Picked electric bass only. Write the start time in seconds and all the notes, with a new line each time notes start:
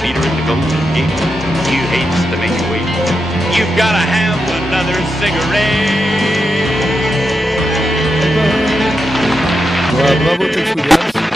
Already playing: C1
0.15 D#1
1.08 C1
2.01 F1
4.33 C1
5.72 G1
6.65 C1
7.11 C1
7.58 D#1
8.51 C1
9.43 F1
9.90 D#1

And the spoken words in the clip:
Peter at the Golden Gate, you hates to make you wait. You've got to have another cigarette. Ouais, bravo Tex Williams.